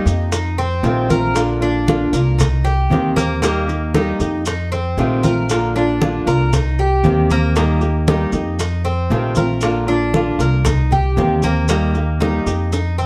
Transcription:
Already playing: D#4
0.06 F2 A#3 D#4 G4, high bongo, high conga, maracas
0.32 D#4, muted nylon-string guitar stroke, high bongo, high conga, maracas
0.58 C4, high bongo, high conga, maracas
0.83 A#1 C3 D#3 A3 C4 F4, high bongo, low bongo, high conga, maracas
1.09 A3 C4 F4 A#4, high conga, maracas
1.34 D3 A#3 D4 F4, high bongo, high conga, maracas
1.61 A#3 D4 F4, high bongo, high conga, maracas
1.86 D3 A#3 D4 F4, high bongo, high conga, maracas
2.13 C2 A#3 D4 F4 A#4, high bongo, maracas
2.38 D#4, muted nylon-string guitar stroke, high bongo, high conga, low conga, maracas
2.64 G4, high bongo, high conga, maracas
2.90 D#2 C3 D#3 A#3 C4 G4, high bongo, low bongo, high conga, maracas
3.16 A#3 C4 G4, high conga, maracas
3.42 D#3 G3 A#3 D#4 G4, high bongo, maracas
3.67 A#3 D#4 G4, high bongo, high conga, maracas
3.94 D#3 G3 A#3 D#4 G4, high bongo, high conga, maracas
4.20 F2 A#3 D#4 G4, high bongo, high conga, maracas
4.46 D#4, muted nylon-string guitar stroke, high bongo, high conga, maracas
4.72 C4, high bongo, high conga, maracas
4.97 A#1 C3 D#3 A3 C4 F4, high bongo, low bongo, high conga, maracas
5.23 A3 C4 F4 A#4, high conga, maracas
5.49 D3 A#3 D4 F4, high bongo, high conga, maracas
5.76 A#3 D4 F4, high bongo, high conga, maracas
6.01 D3 A#3 D4 F4, high bongo, high conga, maracas
6.26 C2 A#3 D4 F4 A#4, high bongo, maracas
6.52 D#4, muted nylon-string guitar stroke, high bongo, high conga, low conga, maracas
6.78 G4, high bongo, high conga, maracas
7.03 D#2 C3 D#3 A#3 C4 G4, high bongo, low bongo, high conga, maracas
7.29 A#3 C4 G4, high conga, maracas
7.56 D#3 G3 A#3 D#4 G4, high bongo, high conga, maracas
7.81 A#3 D#4 G4, high bongo, high conga, maracas
8.07 D#3 G3 A#3 D#4 G4, high bongo, high conga, maracas
8.32 F2 A#3 D#4 G4, high bongo, high conga, maracas
8.59 D#4, muted nylon-string guitar stroke, high bongo, high conga, maracas
8.85 C4, high bongo, high conga, maracas
9.10 A#1 C3 D#3 A3 C4 F4, high bongo, low bongo, high conga, maracas
9.35 A3 C4 F4 A#4, high conga, maracas
9.61 D3 A#3 D4 F4, high bongo, high conga, maracas
9.87 A#3 D4 F4, high bongo, high conga, maracas
10.14 D3 A#3 D4 F4, high bongo, high conga, maracas
10.39 C2 A#3 D4 F4 A#4, high bongo, maracas
10.65 D#4, muted nylon-string guitar stroke, high bongo, high conga, low conga, maracas
10.91 G4, high bongo, high conga, low conga, maracas
11.16 D#2 C3 D#3 A#3 C4 G4, high bongo, low bongo, high conga, maracas
11.42 A#3 C4 G4, high conga, maracas
11.68 D#3 G3 A#3 D#4 G4, high bongo, high conga, maracas
11.94 A#3 D#4 G4, high bongo, high conga, maracas
12.20 D#3 G3 A#3 D#4 G4, high bongo, high conga, maracas
12.46 F2 A#3 D#4 G4, high bongo, high conga, maracas
12.72 D#4, muted nylon-string guitar stroke, high bongo, high conga, maracas
12.98 C4, high conga, maracas

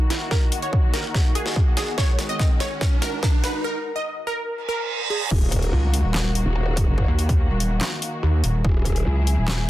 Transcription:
Already playing: D#3 A#3 D#4 F#4 A#4 F#5, riser
0.10 E4, snare, closed hi-hat
0.31 A#4, kick, snare
0.52 closed hi-hat
0.62 C#5, closed hi-hat
0.73 kick
0.94 A#4, snare, open hi-hat
1.15 kick, snare
1.35 G#4, closed hi-hat
1.46 snare
1.56 kick
1.77 G#4, snare, closed hi-hat
1.98 G#3 C#5, kick, snare
2.19 snare, closed hi-hat
2.29 D#5, closed hi-hat
2.39 kick, snare
2.60 C#5, snare, open hi-hat
2.81 kick, snare
3.02 A#4, snare, closed hi-hat
3.23 kick, snare
3.44 B4, snare, closed hi-hat
3.64 A#4
3.96 D#5
4.27 A#4
4.48 reverse cymbal
4.69 A#4
5.10 G#4
5.31 D#1 D#3 A#3 F#4, kick, crash, impact
5.52 kick, closed hi-hat
5.62 closed hi-hat
5.73 C#2
5.94 closed hi-hat
6.04 D#1
6.14 snare, clap
6.35 closed hi-hat
6.46 D#1
6.77 kick, open hi-hat
6.87 F#1
6.98 kick
7.08 D#2
7.19 closed hi-hat
7.29 kick, closed hi-hat
7.50 D#1
7.60 closed hi-hat
7.81 snare, clap
8.02 closed hi-hat
8.23 D#2
8.44 D#1, open hi-hat
8.64 D#1 F#3 E4 G#4, kick
8.85 kick, closed hi-hat
8.96 closed hi-hat
9.06 C#2
9.27 closed hi-hat
9.38 D#1
9.48 snare, clap

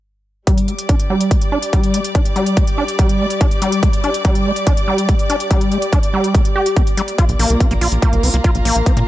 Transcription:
0.47 G3, kick, closed hi-hat
0.58 closed hi-hat
0.62 D6
0.68 G#3, closed hi-hat
0.75 G4, closed hi-hat
0.82 D5
0.89 D4, kick, closed hi-hat
1.00 closed hi-hat
1.10 G3
1.21 closed hi-hat
1.31 G#3, kick, closed hi-hat
1.41 closed hi-hat
1.52 D4
1.62 closed hi-hat
1.73 G3, kick, closed hi-hat
1.83 closed hi-hat
1.94 G#3, closed hi-hat
2.04 closed hi-hat
2.15 D4, kick, closed hi-hat
2.25 closed hi-hat
2.36 G3, closed hi-hat
2.46 closed hi-hat
2.57 G#3, kick, closed hi-hat
2.67 closed hi-hat
2.78 D4
2.88 closed hi-hat
2.99 G3, kick, closed hi-hat
3.09 closed hi-hat
3.20 G#3
3.30 closed hi-hat
3.41 D4, kick, closed hi-hat
3.51 closed hi-hat
3.62 G3, closed hi-hat
3.72 closed hi-hat
3.83 G#3, kick, closed hi-hat
3.93 closed hi-hat
4.04 D4, closed hi-hat
4.14 closed hi-hat
4.25 G3, kick, closed hi-hat
4.35 closed hi-hat
4.46 G#3
4.56 closed hi-hat
4.67 D4, kick, closed hi-hat
4.77 closed hi-hat
4.88 G3
4.98 closed hi-hat
5.09 G#3, kick, closed hi-hat
5.19 closed hi-hat
5.30 D4, closed hi-hat
5.40 closed hi-hat
5.51 G3, kick, closed hi-hat
5.61 closed hi-hat
5.72 G#3, closed hi-hat
5.82 closed hi-hat
5.93 D4, kick, closed hi-hat
6.03 closed hi-hat
6.14 G3
6.24 closed hi-hat
6.35 G#3, kick, closed hi-hat
6.45 closed hi-hat
6.56 G4
6.66 closed hi-hat
6.76 G#3, kick, closed hi-hat
6.87 closed hi-hat
6.97 G3, closed hi-hat
7.08 closed hi-hat
7.18 A#3 F4, kick, closed hi-hat
7.29 A#1, closed hi-hat
7.39 A#1 A#3 F4, open hi-hat
7.45 A#5
7.50 C2, closed hi-hat
7.60 C4, kick, closed hi-hat
7.71 A#1 A#3, closed hi-hat
7.81 A#1 F4 F5, open hi-hat
7.92 A#1, closed hi-hat
8.02 A#3, kick, closed hi-hat
8.13 C2, closed hi-hat
8.23 C2 C4, open hi-hat
8.34 C2 A#3, closed hi-hat
8.44 F4, kick, closed hi-hat
8.55 A#1, closed hi-hat
8.65 A#1 A#3, open hi-hat
8.76 A#1, closed hi-hat
8.86 C4, kick, closed hi-hat
8.97 A#2 A#3, closed hi-hat

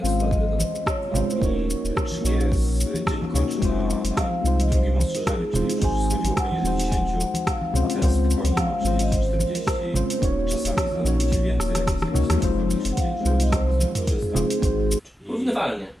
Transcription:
Already playing: C4 C#4 F4 C5 F5
0.00 G#1 G#3 C4 C#4
0.05 F4 C5, shaker
0.20 D#5, shaker
0.31 kick, shaker
0.59 high conga, shaker
0.75 shaker
0.86 C#5, kick, cross-stick, shaker
1.12 G#1 G#3 C4 C#4 F4 C5, low conga, shaker
1.30 C5, shaker
1.38 D#1 A#3 C#4 D#4, kick
1.43 F#4 A#4 C#5, shaker
1.70 shaker
1.84 D#1, shaker
1.97 kick, cross-stick, shaker
2.12 high conga
2.21 A#1 A#3 C#4 D#4
2.25 F#4 C#5, shaker
2.40 shaker
2.52 kick, shaker
2.80 shaker
2.94 high conga, shaker
3.07 kick, cross-stick, shaker
3.22 high conga
3.33 C#2 A#3 C#4 D#4 F#4 C#5, low conga, shaker
3.51 shaker
3.58 F1 G#3 C4 D#4, kick, open hi-hat
3.63 F4 C5, shaker
3.90 shaker
4.04 F1, open hi-hat, shaker
4.17 F5, kick, cross-stick, open hi-hat, shaker
4.41 C2 G#3 C4 D#4
4.46 F4 C5, shaker
4.60 D#5, open hi-hat, shaker
4.72 C5, kick, open hi-hat, shaker
5.00 high conga, shaker
5.15 A#4, open hi-hat, shaker
5.27 G#4, kick, cross-stick, open hi-hat, shaker
5.53 D#1 G#3 C4 D#4 F4 C5, low conga, shaker
5.69 open hi-hat, shaker
5.78 G#1 G#3 C4 D#4, kick, open hi-hat
5.82 F#4 C5 G#5, shaker
6.10 shaker
6.24 G#1, open hi-hat, shaker
6.37 F#5, kick, cross-stick, open hi-hat, shaker
6.52 high conga
6.61 D#1 G#3 C4 D#4
6.65 F#4 C5, shaker
6.80 open hi-hat, shaker
6.88 G#5, kick
6.92 F#5, open hi-hat, shaker
7.20 shaker
7.34 open hi-hat, high conga, shaker
7.47 F5, kick, cross-stick, open hi-hat, shaker
7.61 high conga
7.73 C#2 G#3 C4 C#4 F4 C5, low conga, shaker
7.90 open hi-hat, shaker
7.98 C#2 G#3 C4 C#4, kick, open hi-hat
8.03 F4 C5, shaker
8.30 shaker
8.44 C#2, open hi-hat, shaker
8.52 F#5
8.57 F5, kick, cross-stick, open hi-hat, shaker
8.81 G#1 G#3 C4 C#4
8.85 F4 C5, shaker
8.99 D#5, open hi-hat, shaker
9.12 C5, kick, open hi-hat, shaker
9.39 high conga, shaker
9.55 A#4, open hi-hat, shaker
9.67 C5, kick, cross-stick, open hi-hat, shaker
9.93 G#1 G#3 C4 C#4 F4 C5, low conga, shaker
10.10 open hi-hat, shaker
10.19 D#1 A#3 C#4 D#4, kick
10.23 F#4 C#5, open hi-hat, shaker
10.51 shaker
10.65 D#1, open hi-hat, shaker
10.77 kick, cross-stick, open hi-hat, shaker
10.92 high conga
11.02 A#1 A#3 C#4 D#4
11.06 F#4 C#5, shaker
11.20 open hi-hat, shaker
11.32 kick, open hi-hat, shaker
11.59 D#1, cross-stick, shaker
11.75 cross-stick, open hi-hat, high conga, shaker
11.87 kick, cross-stick, open hi-hat, shaker
12.02 cross-stick, high conga
12.12 C#2 A#3 C#4 D#4 F#4 C#5, low conga, shaker
12.30 D#2, cross-stick, open hi-hat, high conga, shaker
12.37 G#3 C4 D#4
12.42 F1 F4 C5, kick, open hi-hat, shaker
12.71 shaker
12.85 F1, open hi-hat, shaker
12.92 F#5
12.97 F5, kick, open hi-hat, shaker
13.21 G#3 C4 D#4
13.25 C2 F4 C5, shaker
13.40 D#5, open hi-hat, shaker
13.52 C5, kick, cross-stick, open hi-hat, shaker
13.80 high conga, shaker
13.95 A#4, mid tom, open hi-hat, shaker
14.07 G#4, kick, open hi-hat, shaker
14.22 mid tom
14.33 D#1 G#3 C4 D#4 F4 G#4 C5, low conga, shaker
14.50 open hi-hat, shaker
14.59 G#1 G#3 C4 D#4, kick
14.63 F#4 C5, open hi-hat, shaker
14.91 shaker

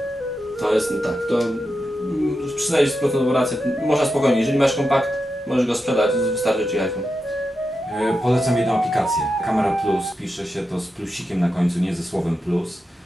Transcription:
Already playing: C#5
0.20 B4
0.38 G#4
0.55 A#4
1.66 G#4
2.20 F#4
2.35 G#4
2.70 A#4
2.90 C#5
3.05 B4
3.60 C#5
3.78 E5
3.96 D#5
4.13 E5
4.46 D#5
4.63 B4
4.77 C#5
5.83 B4
6.50 B4
7.04 D#5
7.23 C#5
7.56 D#5
7.73 E5
7.83 F#5
7.92 G#5
8.01 A#5
8.09 G#5
8.21 F#5
8.33 E5
8.67 F#5
9.03 A#5
9.20 G#5
9.38 G5

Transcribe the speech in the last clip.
To jest no tak, to mm, przyznaję się z rację. Można spokojnie, jeżeli masz kompakt, możesz go sprzedać, wystarczy Ci iPhone. E, Polecam jedną aplikację. Camera Plus, pisze się to z plusikiem na końcu, nie ze słowem plus,